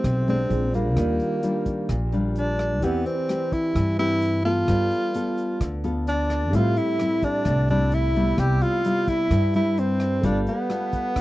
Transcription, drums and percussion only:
0.04 kick medium
0.04 cross-stick medium
0.04 closed hi-hat soft
0.28 closed hi-hat soft
0.50 closed hi-hat soft
0.74 closed hi-hat soft
0.97 kick medium
0.97 cross-stick medium
0.97 closed hi-hat soft
1.20 closed hi-hat soft
1.43 closed hi-hat soft
1.66 kick medium
1.66 closed hi-hat soft
1.89 kick medium
1.89 cross-stick medium
1.89 closed hi-hat soft
2.12 closed hi-hat soft
2.36 closed hi-hat soft
2.59 cross-stick medium
2.59 closed hi-hat soft
2.82 kick medium
2.82 closed hi-hat soft
3.06 closed hi-hat soft
3.29 cross-stick medium
3.29 closed hi-hat soft
3.52 kick medium
3.52 closed hi-hat soft
3.75 kick medium
3.75 cross-stick medium
3.75 closed hi-hat soft
3.99 closed hi-hat soft
4.22 closed hi-hat soft
4.45 closed hi-hat soft
4.68 kick medium
4.68 cross-stick medium
4.68 closed hi-hat soft
4.91 closed hi-hat soft
5.14 closed hi-hat soft
5.38 closed hi-hat soft
5.61 kick medium
5.61 cross-stick medium
5.61 closed hi-hat soft
5.84 closed hi-hat soft
6.07 closed hi-hat soft
6.30 cross-stick medium
6.30 closed hi-hat soft
6.53 kick medium
6.53 closed hi-hat soft
6.77 closed hi-hat soft
6.99 cross-stick medium
6.99 closed hi-hat soft
7.22 kick medium
7.22 closed hi-hat soft
7.45 kick medium
7.45 cross-stick medium
7.45 closed hi-hat soft
7.69 closed hi-hat soft
7.92 closed hi-hat soft
8.15 closed hi-hat soft
8.38 kick medium
8.38 cross-stick medium
8.38 closed hi-hat soft
8.61 closed hi-hat soft
8.84 closed hi-hat soft
9.08 kick medium
9.08 closed hi-hat soft
9.31 kick medium
9.31 cross-stick medium
9.31 closed hi-hat soft
9.54 closed hi-hat soft
9.78 closed hi-hat soft
10.00 cross-stick medium
10.00 closed hi-hat soft
10.23 kick medium
10.23 closed hi-hat soft
10.47 closed hi-hat soft
10.70 cross-stick medium
10.70 closed hi-hat soft
10.93 kick medium
10.93 closed hi-hat soft
11.16 kick medium
11.16 cross-stick medium
11.16 closed hi-hat soft

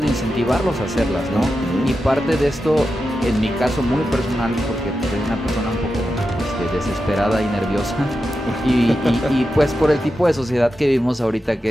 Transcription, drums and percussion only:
0.08 kick loud
0.08 snare loud
0.08 crash medium
0.52 kick loud
0.52 snare loud
0.52 crash medium
0.98 kick loud
0.98 snare loud
0.98 crash medium
1.43 kick loud
1.43 snare loud
1.43 crash medium
1.87 kick loud
1.87 snare loud
1.87 crash medium
2.32 kick loud
2.32 snare loud
2.32 crash medium
2.77 kick loud
2.77 snare loud
2.77 crash medium
3.22 kick loud
3.22 snare loud
3.22 crash medium
3.67 kick loud
3.67 snare loud
3.67 crash medium
4.12 kick loud
4.12 snare loud
4.12 crash medium
4.58 kick loud
4.58 snare loud
4.58 crash medium
5.03 kick loud
5.03 snare loud
5.03 crash medium
5.48 kick loud
5.48 snare loud
5.48 crash medium
5.94 kick loud
5.94 snare medium
6.17 mid tom loud
6.29 floor tom loud
6.40 kick loud
6.40 snare loud
6.40 crash loud
6.86 kick loud
6.86 snare loud
6.86 open hi-hat medium
7.31 kick loud
7.31 snare loud
7.31 open hi-hat medium
7.78 kick loud
7.78 snare loud
7.78 open hi-hat medium
8.23 kick loud
8.23 snare loud
8.23 open hi-hat soft
8.69 kick loud
8.69 snare loud
8.69 open hi-hat soft
9.14 kick loud
9.14 snare loud
9.14 open hi-hat medium
9.60 kick loud
9.60 snare medium
9.72 snare medium
9.84 kick medium
9.84 crash medium

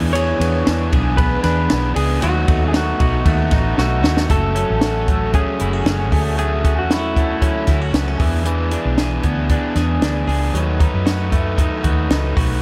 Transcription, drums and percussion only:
0.15 hi-hat pedal medium
0.15 ride medium
0.41 ride medium
0.67 snare loud
0.67 ride medium
0.93 kick medium
0.93 ride medium
1.18 kick loud
1.18 ride medium
1.44 snare soft
1.44 ride medium
1.70 snare loud
1.70 ride medium
1.96 open hi-hat medium
1.96 ride medium
2.22 hi-hat pedal medium
2.22 ride medium
2.48 kick loud
2.48 ride medium
2.74 snare loud
2.74 ride medium
3.00 kick medium
3.00 ride medium
3.26 kick medium
3.26 ride medium
3.51 kick medium
3.51 snare soft
3.51 ride medium
3.78 snare medium
4.04 snare loud
4.17 snare loud
4.30 kick loud
4.30 closed hi-hat medium
4.56 closed hi-hat medium
4.81 snare loud
4.81 closed hi-hat medium
5.08 kick medium
5.08 closed hi-hat medium
5.34 kick medium
5.34 closed hi-hat medium
5.59 closed hi-hat medium
5.86 snare loud
5.86 closed hi-hat medium
6.12 kick loud
6.12 open hi-hat medium
6.38 closed hi-hat medium
6.65 kick loud
6.65 closed hi-hat medium
6.91 snare loud
6.91 closed hi-hat medium
7.17 kick medium
7.17 closed hi-hat medium
7.42 kick medium
7.42 closed hi-hat medium
7.67 kick medium
7.67 snare soft
7.67 closed hi-hat medium
7.94 snare loud
7.94 closed hi-hat medium
8.19 kick loud
8.19 open hi-hat medium
8.45 closed hi-hat medium
8.71 closed hi-hat medium
8.98 snare loud
8.98 closed hi-hat medium
9.23 kick medium
9.23 closed hi-hat medium
9.49 kick medium
9.49 closed hi-hat medium
9.75 snare soft
9.75 closed hi-hat medium
10.02 snare loud
10.02 closed hi-hat medium
10.29 open hi-hat medium
10.55 closed hi-hat medium
10.80 kick loud
10.80 closed hi-hat medium
11.07 snare loud
11.07 closed hi-hat medium
11.32 kick medium
11.32 closed hi-hat medium
11.58 kick medium
11.58 closed hi-hat medium
11.84 kick medium
11.84 closed hi-hat medium
12.10 snare loud
12.10 closed hi-hat medium
12.37 kick medium
12.37 open hi-hat medium

